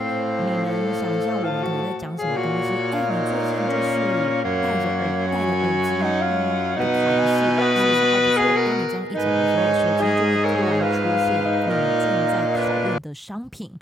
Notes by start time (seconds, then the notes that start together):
Already playing: A2 C4 C5 F5
0.65 A4 C5 F5
1.43 F4 A5
1.62 F#4
2.18 A#2 G#4 C#5 F5
2.36 F#4
2.93 F4 F5
3.11 D#4
3.67 C#4 A#4
4.43 F#2 A#3 C#5 F#5
4.86 C#5
5.27 F#4 G#5
6.02 D#4 F#5
6.22 F4
6.76 B2 D#4 B4 F#5
7.19 G#5
7.58 B4 D#5 F#5
8.37 G#4 F#5
8.56 A#4
9.15 G#2 D#4 B4 G#5
9.58 C#5
10.00 G#4 D#5
10.44 A#4 C#5
10.54 G#4
10.62 F#4
10.72 G#4
10.80 F4 B4 F5
11.46 D#4
11.67 A#2 D#4 A#4 F5
12.54 D4 B4